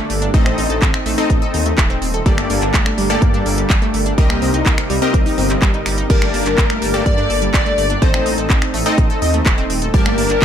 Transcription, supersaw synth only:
0.00 0.31 A#3 medium
0.00 0.31 G4 medium
0.00 0.31 A4 medium
0.00 0.31 D5 loud
0.34 1.15 C4 medium
0.34 1.15 D#4 medium
0.34 1.15 A4 medium
0.34 1.15 D#5 loud
1.18 2.23 C4 medium
1.18 2.23 D#4 medium
1.18 2.23 A4 medium
1.18 2.23 D#5 loud
2.26 3.07 A#3 medium
2.26 3.07 G4 medium
2.26 3.07 A4 medium
2.26 3.07 D5 loud
3.10 4.15 A#3 medium
3.10 4.15 G4 medium
3.10 4.15 A4 medium
3.10 4.15 D5 loud
4.18 4.99 C4 medium
4.18 4.99 G4 medium
4.18 4.99 A#4 medium
4.18 4.99 D#5 loud
5.02 6.07 C4 medium
5.02 6.07 G4 medium
5.02 6.07 A#4 medium
5.02 6.07 D#5 loud
6.10 6.91 A#3 medium
6.10 6.91 G4 medium
6.10 6.91 D5 loud
6.10 6.91 A5 medium
6.94 7.99 A#3 loud
6.94 7.99 G4 medium
6.94 7.99 A4 medium
6.94 7.99 D5 loud
8.02 8.83 C4 medium
8.02 8.83 D#4 medium
8.02 8.83 A4 medium
8.02 8.83 D#5 loud
8.86 9.91 C4 loud
8.86 9.91 D#4 medium
8.86 9.91 A4 medium
8.86 9.91 D#5 loud
9.94 10.45 A#3 medium
9.94 10.45 G4 medium
9.94 10.45 D5 loud
9.94 10.45 A5 medium

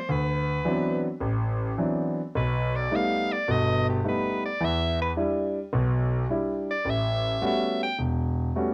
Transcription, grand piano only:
0.09 0.58 D2 medium
0.65 1.05 E3 medium
0.65 1.05 F#3 medium
0.65 1.06 B3 soft
0.65 1.06 C4 medium
0.65 1.06 D4 medium
1.20 1.70 A1 medium
1.78 2.19 E3 medium
1.78 2.18 F#3 soft
1.78 2.19 B3 soft
1.78 2.19 C4 soft
1.78 2.19 D4 medium
2.35 2.84 B1 medium
2.91 3.32 G3 medium
2.91 3.32 A3 soft
2.91 3.32 B3 soft
2.91 3.32 D#4 medium
3.48 3.97 G1 medium
3.48 3.97 B2 medium
4.04 4.44 G3 medium
4.04 4.45 A3 soft
4.04 4.45 B3 soft
4.04 4.45 D#4 medium
4.60 5.10 E2 medium
4.60 5.10 E3 medium
5.17 5.57 G3 medium
5.17 5.57 D4 medium
5.17 5.57 E4 medium
5.73 6.22 B1 medium
5.73 6.22 B2 medium
6.29 6.70 G3 medium
6.29 6.70 D4 soft
6.29 6.70 E4 medium
6.85 7.35 A1 medium
7.42 7.82 G3 medium
7.42 7.82 A3 soft
7.42 7.82 B3 medium
7.42 7.82 C#4 soft
7.42 7.83 F#4 medium
7.99 8.48 E1 medium
8.56 8.73 G3 soft
8.56 8.73 A3 soft
8.56 8.73 B3 soft
8.56 8.73 C#4 soft
8.56 8.73 F#4 medium

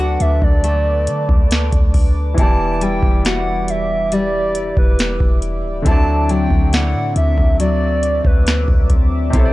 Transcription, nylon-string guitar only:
0.00 2.38 D3 medium
0.00 0.63 A3 medium
0.00 2.46 F#4 medium
0.64 2.47 A3 medium
2.38 5.86 E3 medium
2.81 4.11 G3 medium
3.25 6.72 F#4 medium
4.12 5.94 G3 medium
5.86 9.36 D3 medium
6.29 7.58 F#3 medium
6.73 9.52 E4 medium
7.60 9.42 F#3 medium
9.33 9.52 C3 medium

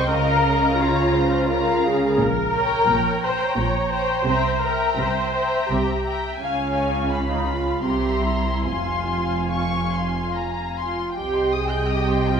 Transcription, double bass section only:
0.11 2.15 C#2 medium
2.19 2.78 A#1 medium
2.88 3.45 A#1 medium
3.56 4.14 A#1 medium
4.25 4.86 C2 medium
4.97 5.59 C2 medium
5.70 6.28 C2 medium
6.38 7.80 C#2 soft
7.84 8.65 C2 soft
8.67 10.96 F1 soft
11.17 12.39 C2 soft

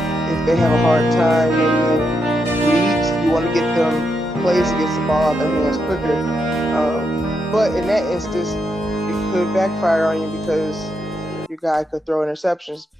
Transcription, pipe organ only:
0.00 0.54 D#3 medium
0.00 0.56 A#3 medium
0.00 0.54 D#4 medium
0.00 0.56 A#4 medium
0.58 4.35 D3 medium
0.58 4.35 F3 medium
0.58 4.31 A#3 medium
0.58 4.31 A#4 medium
4.35 8.22 D#3 medium
4.35 8.20 A#3 medium
4.35 8.22 D#4 medium
4.35 8.20 A#4 medium
8.24 11.46 D#3 medium
8.24 11.46 G#3 medium
8.24 11.46 D#4 medium
8.24 11.46 C5 medium

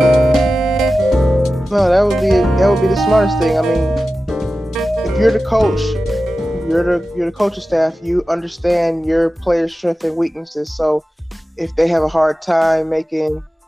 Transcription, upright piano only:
0.00 0.29 D3 medium
0.00 0.29 G3 soft
0.00 0.29 C4 soft
0.00 0.30 F4 medium
0.00 0.30 A#4 medium
1.12 1.61 C3 medium
1.12 1.61 F3 medium
1.12 1.61 A#3 medium
1.12 1.62 D#4 medium
1.12 1.62 A4 medium
2.42 2.92 D3 medium
2.42 2.93 G3 medium
2.42 2.93 C4 medium
2.42 2.93 F4 medium
2.42 2.93 A#4 medium
4.28 4.71 D#3 medium
4.28 4.71 A3 medium
4.28 4.71 D4 medium
4.28 4.72 G4 medium
4.28 4.72 C5 medium
5.06 5.25 D3 medium
5.06 5.25 G3 medium
5.06 5.25 C4 soft
5.06 5.26 F4 medium
5.06 5.26 A#4 medium
5.59 5.71 D3 medium
5.59 5.71 G3 medium
5.59 5.71 C4 medium
5.59 5.71 F4 medium
5.59 5.72 A#4 medium
6.37 6.56 C#3 medium
6.37 6.57 F#3 medium
6.37 6.57 B3 medium
6.37 6.57 E4 medium
6.37 6.57 A4 medium
6.59 6.88 D3 medium
6.59 6.88 G3 soft
6.59 6.89 C4 soft
6.59 6.89 F4 soft
6.59 6.89 A#4 medium
7.69 7.88 D#3 medium
7.69 7.89 G#3 medium
7.69 7.89 C#4 medium
7.69 7.89 F#4 medium
7.69 7.89 A#4 medium
7.91 8.19 D3 medium
7.91 8.19 G3 soft
7.91 8.20 C4 medium
7.91 8.20 F4 medium
7.91 8.20 A4 medium
9.00 9.19 D#3 medium
9.00 9.19 G#3 soft
9.00 9.20 C#4 medium
9.00 9.20 F#4 medium
9.00 9.20 A#4 medium
9.22 9.51 D3 soft
9.22 9.51 G3 soft
9.22 9.51 C4 soft
9.22 9.51 F4 soft
9.22 9.51 A4 medium

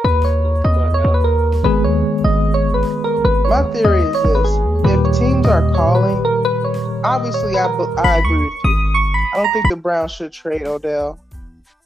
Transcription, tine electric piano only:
1.63 4.80 D#3 medium
1.63 4.80 G#3 medium
1.63 4.81 B3 medium
1.63 4.81 G#4 medium
4.83 8.01 A#2 medium
4.83 8.00 D#3 medium
4.83 8.00 G3 medium
4.83 8.01 G4 medium

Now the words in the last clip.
I mean, come on now. My theory is this: if teams are calling, obviously I I agree with you. I don't think the Browns should trade Odell,